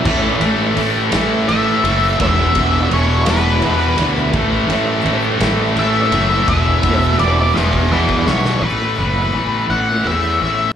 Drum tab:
CC |x-----------|------------|------------|------------|
RD |--x-x-x-x-x-|x-x-x-x-x-x-|x-x-x-x-x-x-|x-x-x-------|
SD |------o-----|------o-----|------o-----|------o---oo|
BD |o-----------|o-o---------|o-----------|o-o----o-o--|

CC |------------|
RD |------------|
SD |------------|
BD |------------|